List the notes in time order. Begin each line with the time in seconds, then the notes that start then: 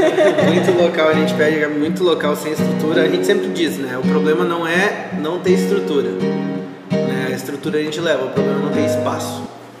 0.39 B2 D#3 F#3 B3 D#4 G#4
0.75 B2 D#3 F#3
1.12 B2 D#3 F#3 B3 D#4 G#4
1.48 B2 D#3 F#3
1.84 B2 D#3 F#3
2.20 B2 D#3 F#3
2.57 B2 D#3 F#3 B3 D#4 G#4
2.93 F#3 C#4 F#4 A#4
3.66 F#3 C#4
4.03 F#3 C#4 F#4 A#4
4.39 F#3 C#4
4.74 F#3 C#4
5.11 F#3 C#4
5.46 F#3 C#4 F#4 A#4
6.19 D#3 G3 C#4 D#4 A#4
6.54 D#3 G3
6.90 D#3 G3 C#4 D#4 A#4
7.26 D#3 G3
7.64 D#3 G3
7.99 D#3 G3
8.36 D#3 G3 C#4 D#4 A#4
8.72 G#2 D#3 G#3 B3 D#4 A#4